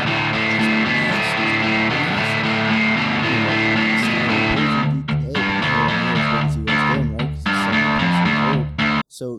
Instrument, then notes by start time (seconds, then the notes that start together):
overdriven electric guitar
0.06 D2 A2
0.33 D2 A2
0.59 D2 A2
0.84 D2 B2
1.11 D2 A2
1.37 D2 A2
1.63 D2 A2
1.90 D2 B2
2.16 D2 A2
2.43 D2 A2
2.69 D2 A2
2.96 D2 B2
3.22 D2 A2
3.48 D2 A2
3.76 D2 A2
4.03 D2 B2
4.29 D2 A2
4.56 D2
4.83 D2
5.09 D2
5.35 G2
5.62 D2
5.88 F2
6.15 D2
6.41 D2
6.68 D2
6.94 D2
7.19 D2
7.46 G2
7.72 D2
7.99 F2
8.25 D2
8.53 D2
8.79 D2